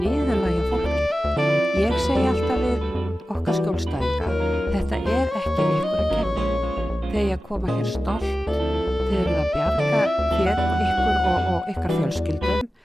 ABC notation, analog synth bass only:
X:1
M:4/4
L:1/16
Q:1/4=114
K:Ephr
V:1 name="Analog synth bass" clef=bass
D,,3 C,, C,,2 D,,2 z D,, D,2 z D,, D,, _E,, | E,,3 C,, D,,2 F,,2 z E,, E,2 E,,2 D,,2 | _E,,3 _D,, D,,2 E,,2 z E,, _E,2 z E,, ^G,,, A,,, | _B,,,3 A,,, B,,,2 _D,,2 z B,,, _B,,2 C,,2 D,,2 |
D,,3 C,, C,,2 D,,2 z D,, D,2 z D,, D,, _E,, | E,,3 C,, D,,2 F,,2 z E,, E,2 E,,2 D,,2 |]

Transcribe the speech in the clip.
niðurlæja fólkið. Ég segi alltaf við okkar skjólstæðinga þetta er ekki ykkur að kenna þegar ég koma hér stolt þið eruð að bjarga þér og ykkur og, og ykkar fjölskyldum